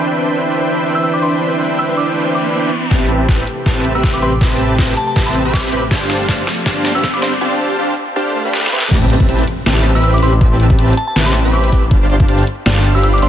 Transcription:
Already playing: E3 C4 D4 E4 B4 C5 E5 G5 B5, riser
0.95 E6
1.03 E6
1.14 D6
1.22 C6
1.79 E6
1.97 D6
2.35 D6
2.91 A1 C3 A3 C4 G4 B4 E5 A5, kick, snare, closed hi-hat, riser
3.10 closed hi-hat
3.29 A1 C4 B4, kick, snare, closed hi-hat
3.47 closed hi-hat
3.66 A1 C4 G4 B4 E5 A5, kick, snare, closed hi-hat
3.85 closed hi-hat
3.95 A1 C4 G4 B4 E5 B5 E6
4.04 kick, snare, closed hi-hat
4.14 D6, closed hi-hat
4.22 A1 C4 G4 B4 E5 B5 C6, closed hi-hat
4.41 A1 C4 G4 B4 E5 A5, kick, snare, closed hi-hat
4.60 closed hi-hat
4.78 A1 C4 G4 B4 E5 A5, kick, snare, closed hi-hat
4.97 A5, closed hi-hat
5.07 A5
5.16 A1 C4 G4 B4 E5 A5, kick, snare, closed hi-hat
5.26 C6
5.35 closed hi-hat
5.45 A1 C4 G4 B4 E5 B5
5.53 D6, kick, snare, closed hi-hat
5.64 closed hi-hat
5.72 A1 C4 G4 B4 E5 B5, closed hi-hat
5.91 G1 F3 A3 C4 D4 G4 C5 F5 A5, kick, snare, closed hi-hat
6.10 snare, closed hi-hat
6.29 G1 D4 C5 F5, kick, snare, closed hi-hat
6.47 snare, closed hi-hat
6.66 G1 D4 G4 C5 F5 A5, kick, snare, closed hi-hat
6.85 snare, closed hi-hat
6.95 G1 D4 G4 C5 F5 B5 E6
7.03 E6, kick, snare, closed hi-hat
7.13 D6, closed hi-hat
7.22 G1 D4 G4 C5 F5 B5 C6, snare, closed hi-hat
7.41 D4 G4 C5 F5 A5
7.79 D4 G4 C5 F5 A5
8.16 D4 G4 C5 F5 A5, swell
8.45 D4 G4 C5 F5 B5
8.54 snare
8.66 snare
8.72 C4 G4 B4 E5 B5
8.79 snare
8.91 A1 C4 G4 B4 E5 A5, kick, closed hi-hat, crash, impact
9.10 closed hi-hat
9.20 kick
9.29 A1 C4 G4 B4 E5 A5, closed hi-hat
9.39 closed hi-hat
9.43 closed hi-hat
9.47 closed hi-hat
9.66 A1 C4 G4 B4 E5 A5, snare, closed hi-hat
9.85 closed hi-hat
9.95 A1 C4 G4 B4 E5 B5 E6
10.04 E6, closed hi-hat
10.14 D6, closed hi-hat
10.18 closed hi-hat
10.22 A1 C4 G4 B4 E5 B5 C6, open hi-hat
10.41 A1 C4 G4 B4 E5 A5, kick, closed hi-hat
10.60 closed hi-hat
10.70 kick
10.79 A1 C4 G4 B4 E5 A5, closed hi-hat
10.89 closed hi-hat
10.93 closed hi-hat
10.97 A5, closed hi-hat
11.07 A5
11.16 A1 C4 G4 B4 E5 A5, snare, closed hi-hat
11.26 C6
11.35 closed hi-hat
11.45 A1 C4 G4 B4 E5 B5
11.53 D6, closed hi-hat
11.64 closed hi-hat
11.68 closed hi-hat
11.72 A1 C4 G4 B4 E5 B5, kick, open hi-hat
11.91 G1 D4 G4 C5 F5 A5, kick, closed hi-hat
12.10 closed hi-hat
12.20 kick
12.28 G1 D4 G4 C5 F5 A5, closed hi-hat
12.39 closed hi-hat
12.43 closed hi-hat
12.47 closed hi-hat
12.66 G1 D4 G4 C5 F5 A5, snare, closed hi-hat
12.85 closed hi-hat
12.95 G1 D4 G4 C5 F5 B5 E6
13.03 E6, closed hi-hat
13.14 D6, closed hi-hat
13.18 closed hi-hat
13.22 G1 D4 G4 C5 F5 B5 C6, open hi-hat

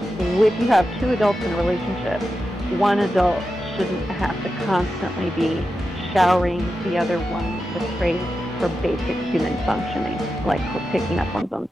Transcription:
0.00 A1 A2 E3, snare
0.19 A1 A2 E3 A3 C#4 E4 E5, kick, crash
0.41 A1
0.60 A1 B4, snare, crash
0.80 A1 A4, kick
1.00 G2 F#4, kick, crash
1.19 A2 E3 A3 C#4 E4 A4
1.39 C#2 A2 E3 A3 C#4 E4, snare, crash
1.59 B1 B2 F#3 B3 D4, kick
1.79 B1, crash
2.00 B1
2.20 B1, snare, crash
2.40 B1, kick
2.59 A2 B2 F#3 B3 D4, kick, crash
2.79 B2 F#3 B3 D4
3.00 B2, snare, crash
3.20 D2 D3 F#3 A3 D4, kick
3.40 D2 E5, crash
3.61 D2
3.79 D2 B4, snare, crash
3.99 D2 A4, kick
4.19 B2 D3 F#3 A3 D4 F#4, kick, crash
4.39 D3 F#3 A3 D4 F#4
4.59 D3, snare, crash
4.79 F#1 F#2 C#3 F#3 A3 C#4, kick, crash
4.99 F#1, crash
5.19 F#1
5.40 F#1, snare, crash
5.59 F#1, kick
5.79 E2 F#2 C#3 F#3 A3 C#4, kick, crash
5.98 F#2 C#3 F#3 A3 C#4
6.19 F#2, snare, crash
6.39 B1, kick
6.58 A1 A2 E3 A3 C#4 E4, kick, crash
6.81 A1 B4
6.99 A1, snare, crash
7.20 A1 F#5, kick
7.40 G2 A5, kick, crash
7.59 A2 E3 A3 C#4 E4 B5
7.79 C#2 A2 E3 A3 C#4 E4 B5, snare, crash
7.99 B1 B2 F#3 B3 D4, kick
8.20 B1, crash
8.39 B1
8.59 B1, snare, crash
8.79 B1, kick
8.97 A2 B2 F#3 B3 D4 B4, kick, crash
9.18 B2 F#3 B3 D4 E5
9.39 C#2 F#5, snare, crash
9.58 D2 D3 F#3 A3 D4 F#5, kick
9.78 D2, crash
9.97 D2
10.18 D2, snare, crash
10.38 D2, kick
10.57 B2 D3 F#3 A3 D4 A5, kick, crash
10.77 D3 F#3 A3 D4
10.98 F2, snare, crash
11.17 F#1 F#2 C#3 F#3 A3 C#4, kick
11.37 F#1 F#5, crash

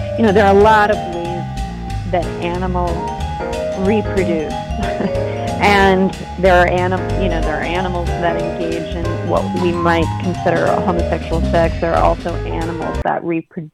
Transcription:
Already playing: G#2 D5
0.16 D#5
0.26 F2 G5, hi-hat pedal, ride
0.47 F5, ride
0.59 D#2 F3 A#3 D#4 G#4 D#5, ride
0.79 F5, muted upright bass stroke
0.91 D2 G5, hi-hat pedal, ride
1.11 G#5, muted upright bass stroke, ride
1.24 C2 G5, ride
1.56 A#1, hi-hat pedal, ride
1.88 G#1, ride
2.20 A#1 F3 A#3 D#4 G#4, hi-hat pedal, ride
2.42 ride
2.53 C2, ride
2.85 D2 F3 A#3 D#4 G#4, hi-hat pedal, ride
2.90 A#5
3.07 G5, ride
3.18 D#2 G#5, ride
3.39 F3 A#3 D#4 A#4 C5, muted upright bass stroke
3.51 F2 D#5, hi-hat pedal, ride
3.72 G5, snare, ride
3.84 G#2, ride
3.88 G#5
4.05 F3 A#3 D#4 G#4 C5, kick
4.16 G2 D#5, hi-hat pedal, ride
4.37 G5, muted upright bass stroke
4.49 D#2 G#5, snare, ride
4.70 F5, kick
4.81 A#2 D#3 G#3 D4 G4, hi-hat pedal, ride
4.86 D#5
5.04 C#5
5.14 G#2 F3 A#3 D#4 G#4 D5, ride
5.36 F5
5.47 F2 G#5, hi-hat pedal, ride
5.66 F3 A#3 D#4 A#4 G5, ride
5.79 D#2 G#5, ride
5.99 muted upright bass stroke
6.12 D2, hi-hat pedal, ride
6.44 C2, ride
6.76 G#1, hi-hat pedal, ride
6.97 F3 A#3 D#4 G#4, ride
7.09 G1, ride
7.13 D#5
7.29 F5, snare
7.41 A#1 G#3 D4 G4 C5 G5, hi-hat pedal, ride
7.62 G#5, snare, ride
7.74 C2, ride
7.79 G5
7.95 ride
8.05 D2 E3 A3 D4 G4, hi-hat pedal, ride
8.11 F5
8.27 F3 A#3 D#4 G#4 D5
8.38 D#2, ride
8.44 D#5
8.57 muted upright bass stroke, snare
8.64 G4
8.69 F2, hi-hat pedal, ride
8.91 kick, ride
9.02 G#2 G#3 D4 G4 C5, ride
9.27 G5
9.35 G2, hi-hat pedal, ride
9.41 G#5
9.56 B5, snare, ride
9.68 F2
9.74 C6
9.91 A#5
10.01 G#2 G#5, hi-hat pedal, ride
10.22 F5, snare
10.33 C3, ride
10.38 G5
10.55 F5, snare
10.65 F2 F3 A#3 D#4 G#4, hi-hat pedal, ride
10.71 D#5
10.88 D5
10.97 D#2, ride
11.03 D#5
11.10 snare
11.21 snare
11.30 C2, hi-hat pedal
11.43 snare
11.53 snare
11.64 F1, kick, crash
11.82 muted upright bass stroke
11.94 G1, hi-hat pedal, ride
12.08 snare
12.15 muted upright bass stroke, snare
12.28 G#1, ride
12.34 G#4
12.50 A4
12.60 A#1, hi-hat pedal, ride
12.65 A#4
12.80 G3 C4 F4 A#4, ride
12.85 C5
12.93 C2, ride
12.98 D5

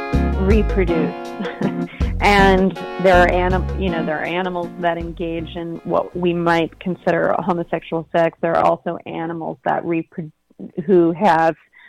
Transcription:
Already playing: C#4 F4 G#4
0.13 C#2 C#3 F3 B3 C#4 F4, closed hi-hat, cowbell
0.32 D#4 F#4 A#4, closed hi-hat
0.50 G#1 G#2 C#4 F4 G#4, kick, cross-stick, closed hi-hat
0.69 closed hi-hat, cowbell
0.87 F3 B3 C#4 F4, closed hi-hat
1.07 muted clean electric guitar stroke
1.25 closed hi-hat
1.45 cowbell
1.62 F3 B3 C#4 F4, closed hi-hat
1.81 closed hi-hat
2.00 F1 F2, kick, cross-stick, closed hi-hat, cowbell
2.19 closed hi-hat
2.38 F1 F2 F3 B3 C#4 F4, open hi-hat
2.57 closed hi-hat, cowbell
2.75 A#3 C#4 F#4, closed hi-hat
3.12 F#1 F#2 F3 A#3 C#4 F4, closed hi-hat, cowbell
3.31 C#4 F4 G#4, closed hi-hat
3.50 C#2 C#3 A#3 C#4 F#4, kick, cross-stick, closed hi-hat
3.68 closed hi-hat, cowbell
3.87 F3 A#3 C#4 F4, closed hi-hat
4.07 muted clean electric guitar stroke
4.25 closed hi-hat
4.44 cowbell
4.62 F3 A#3 C#4 F4, closed hi-hat
4.81 closed hi-hat
5.00 F#1 F#2, kick, cross-stick, closed hi-hat, cowbell
5.19 closed hi-hat
5.38 B1 B2 F3 A#3 C#4 F4, open hi-hat
5.57 closed hi-hat, cowbell
5.75 C#4 F4 G#4, closed hi-hat
6.12 C#2 C#3 F3 B3 C#4 F4, closed hi-hat, cowbell
6.31 D#4 F#4 A#4, closed hi-hat
6.49 G#1 G#2 C#4 F4 G#4, kick, cross-stick, closed hi-hat
6.69 closed hi-hat, cowbell
6.86 F3 B3 C#4 F4, closed hi-hat
7.06 muted clean electric guitar stroke
7.25 closed hi-hat
7.44 cowbell
7.62 F3 B3 C#4 F4, closed hi-hat
7.81 closed hi-hat
8.00 F1 F2, kick, snare, cowbell
8.38 B1 B2 F3 B3 C#4 F4, mid tom
8.57 snare, cowbell

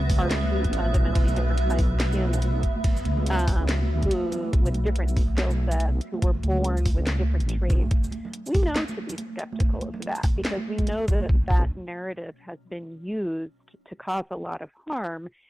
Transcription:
Already playing: C#2 F#3 B3 F#4 B4 E5
0.09 kick, open hi-hat, high conga
0.31 snare, clap, closed hi-hat, ride
0.43 high conga
0.64 A1, kick, closed hi-hat, muted conga
0.73 closed hi-hat, ride, high conga
0.86 muted conga
0.94 B1, kick, closed hi-hat, low conga, shaker
1.07 high conga
1.15 B1, kick, closed hi-hat, ride
1.27 muted conga, shaker
1.36 closed hi-hat, high conga
1.49 low conga
1.58 closed hi-hat, ride
1.70 shaker
1.79 kick, open hi-hat, high conga
2.00 snare, clap, closed hi-hat, ride
2.12 high conga, shaker
2.33 closed hi-hat, low conga, shaker
2.42 closed hi-hat, ride, high conga
2.63 kick, closed hi-hat
2.76 high conga
2.84 kick, closed hi-hat, ride
2.96 muted conga, shaker
3.05 C#2, closed hi-hat, high conga
3.17 low conga
3.26 closed hi-hat, ride
3.39 shaker
3.48 kick, open hi-hat, high conga
3.69 snare, clap, closed hi-hat, ride
3.82 high conga
3.90 D2
4.02 kick, closed hi-hat, muted conga
4.11 closed hi-hat, ride, high conga
4.23 muted conga
4.32 closed hi-hat, low conga, shaker
4.44 high conga
4.53 B1, kick, closed hi-hat
4.66 muted conga, shaker
4.74 closed hi-hat, high conga
4.86 low conga
4.96 closed hi-hat
5.08 shaker
5.17 kick, open hi-hat, high conga
5.38 snare, clap, closed hi-hat
5.50 high conga, shaker
5.71 closed hi-hat, low conga, shaker
5.80 closed hi-hat, high conga
6.01 closed hi-hat
6.14 high conga
6.22 kick, closed hi-hat
6.35 muted conga
6.43 C#2, closed hi-hat, high conga
6.56 low conga
6.64 closed hi-hat
6.77 shaker
6.86 kick, open hi-hat, high conga
7.07 snare, clap, closed hi-hat
7.20 high conga
7.40 A1, closed hi-hat, muted conga
7.49 closed hi-hat, high conga
7.62 muted conga
7.70 B1, kick, closed hi-hat, low conga, shaker
7.83 high conga
7.91 kick, closed hi-hat
8.04 muted conga, shaker
8.12 closed hi-hat, high conga
8.25 low conga
8.33 closed hi-hat
8.46 shaker
8.54 kick, open hi-hat, high conga
8.76 snare, clap, closed hi-hat
8.88 high conga, shaker
9.09 closed hi-hat, low conga, shaker
9.18 closed hi-hat, high conga
9.39 closed hi-hat
9.53 high conga
9.60 kick, closed hi-hat
9.73 muted conga
9.81 closed hi-hat, high conga
9.94 low conga
10.02 closed hi-hat
10.15 shaker
10.23 kick, open hi-hat, high conga
10.45 snare, clap, closed hi-hat
10.58 high conga
10.78 kick, closed hi-hat, muted conga
10.87 closed hi-hat, high conga
10.99 muted conga
11.08 kick, closed hi-hat, low conga, shaker
11.20 high conga
11.29 B1, kick
11.50 B1, kick

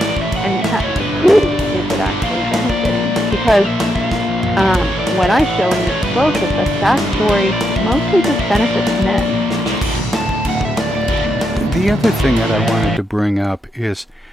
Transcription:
Already playing: A2 E3 A3 D5
0.01 A1, snare, crash
0.17 A1, kick
0.22 E5
0.32 A1, kick, crash
0.37 F#5
0.62 A1 E5, snare, crash
0.79 F#1 A2 E3 A3, kick
0.84 C#5
0.94 G1 G2 D3 G3, kick, crash
1.00 B4
1.12 G1
1.23 B4
1.27 G1 D5, snare, crash
1.43 G1, kick
1.59 G1, kick, crash
1.74 G1
1.90 G1, snare, crash
2.06 G1 G2 D3 G3, kick
2.22 A#1 A#2 F3 F5, kick, crash
2.26 A#3
2.37 A#1
2.53 A#1, snare, crash
2.69 A#1 D5, kick
2.85 A#1, kick, crash
3.16 A#1, snare, crash
3.32 A#1 F3 A#3 C5, kick
3.36 A#2
3.47 A#1 A#2 F3 A#3 D5, kick, crash
3.64 A#1 E5
3.80 A#1, snare, crash
3.95 A#1 F5, kick
4.12 A#1, kick, snare
4.29 A#1
4.43 A#1, mid tom
4.59 A#1 A#2 F3 A#3, floor tom
4.74 A1 A2 E3 C#5, kick, crash
4.79 A3
4.92 A1
4.99 D5
5.07 A1, snare, crash
5.23 A1 E5, kick
5.39 A1 F#5, kick, crash
5.63 E5
5.71 A1, snare, crash
5.87 A1 A2 E3 A3 C#5, kick
6.01 G1 G2 D3 G3 B4, kick, crash
6.18 G1
6.28 B4
6.34 G1 D5, snare, crash
6.50 G1, kick
6.66 G1, kick, crash
6.82 G1
6.97 G1, snare, crash
7.12 A1 D3 G3, kick
7.16 G2
7.28 A#1 A#2 F3 A#3 C5, kick, crash
7.45 A#1
7.52 D5
7.60 A#1, snare, crash
7.76 A#1 E5, kick
7.92 A#1, kick, crash
8.08 F5
8.23 A#1 D5, snare, crash
8.38 A#1 A#2 F3 A#3 E5, kick
8.54 A#1 A#2 F3 A#3 D5, kick, crash
8.69 A#1
8.85 A#1, snare, crash
9.02 A#1, kick
9.18 A#1, kick, crash
9.33 A#1
9.49 A#1, snare
9.65 C2 F3 A#3, snare
9.69 A#2
9.81 D1 D2 A2 D3, kick, crash
9.96 B1 D2 A2
10.12 D1 D2 A2 A5, snare, crash
10.29 D2 A2, kick
10.45 D1 D2 A2 F#5, kick, crash
10.61 D2 A2 E5, kick
10.77 D1 D2 A2 D5, snare, crash
10.93 D1 D2 A2 D5
11.08 D1 D2 A2 D3, kick, crash
11.23 B1 D2 A2
11.39 D1 D2 A2, snare, crash
11.55 D2 A2, kick
11.72 D1 D2 A2, kick, crash
11.88 D2 A2, kick
12.03 D1 D2 A2, snare, crash
12.19 A1 A2 E3 A3, kick
12.35 A1 A2 E3 A3, crash
12.51 G1 A2 E3 C#5 F5
12.67 A1 A2 E3 C#5 F5, snare, crash
12.83 A2 E3 C#5 F5, kick

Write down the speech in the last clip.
And ha- who is it actually benefiting? Because um, what I show in this book is that that story mostly just benefits men. The other thing that I wanted to bring up is